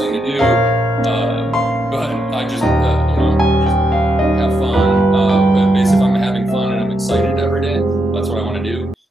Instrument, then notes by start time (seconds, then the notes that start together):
grand piano
Already playing: G#1 C4 D#4 G#4 C5 D#5 G#5
0.39 A#1 A#4 C#5 F5
0.98 A#3 C#4
1.53 F5 C6
2.11 A#3 C#4
2.61 D#1 D#2 D#5 G5 A#5
3.17 G3 C#4 D#4
3.39 G#5
3.66 G5
3.92 F5
4.19 G3 C#4 D#4 D#5
4.73 G1 G2 F4 G4 B4
5.29 G3 D4 F4 G5
5.88 C2 F5
6.48 A#3 C4 G4 E5
7.09 F1 F2 G#4 C5 F5
7.74 G#3 C4 F4